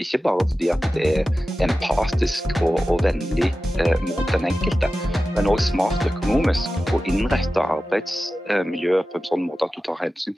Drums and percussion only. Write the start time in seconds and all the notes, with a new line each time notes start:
0.40 kick, closed hi-hat
0.51 closed hi-hat
0.62 open hi-hat
0.72 closed hi-hat
0.83 kick, clap, closed hi-hat
0.94 closed hi-hat
1.05 open hi-hat
1.16 closed hi-hat
1.26 kick, closed hi-hat
1.37 closed hi-hat
1.48 open hi-hat
1.59 closed hi-hat
1.69 kick, clap, closed hi-hat
1.80 closed hi-hat
1.91 open hi-hat
2.02 closed hi-hat
2.13 kick, closed hi-hat
2.23 closed hi-hat
2.34 open hi-hat
2.45 closed hi-hat
2.56 kick, clap, closed hi-hat
2.67 closed hi-hat
2.77 clap, open hi-hat
2.88 closed hi-hat
2.99 kick, closed hi-hat
3.10 closed hi-hat
3.21 open hi-hat
3.31 open hi-hat
3.42 kick, clap, closed hi-hat
3.53 closed hi-hat
3.64 open hi-hat
3.75 closed hi-hat
3.85 kick, closed hi-hat
3.96 closed hi-hat
4.07 open hi-hat
4.18 closed hi-hat
4.28 kick, clap, closed hi-hat
4.39 closed hi-hat
4.50 open hi-hat
4.61 closed hi-hat
4.72 kick, closed hi-hat
4.82 closed hi-hat
4.93 open hi-hat
5.04 closed hi-hat
5.15 kick, clap, closed hi-hat
5.26 closed hi-hat
5.36 open hi-hat
5.47 closed hi-hat
5.58 kick, closed hi-hat
5.69 closed hi-hat
5.79 open hi-hat
5.90 closed hi-hat
6.01 kick, clap, closed hi-hat
6.12 closed hi-hat
6.23 clap, open hi-hat
6.33 closed hi-hat
6.44 kick, closed hi-hat
6.55 closed hi-hat
6.66 open hi-hat
6.77 open hi-hat
6.87 kick, clap, closed hi-hat
6.98 closed hi-hat
7.09 open hi-hat
7.20 closed hi-hat
7.31 snare, floor tom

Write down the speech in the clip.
Ikke bare fordi at det er empatisk og, og vennlig eh, mot den enkelte, men òg smart økonomisk å innrette arbeidsmiljøet på en sånn måte at du tar hensyn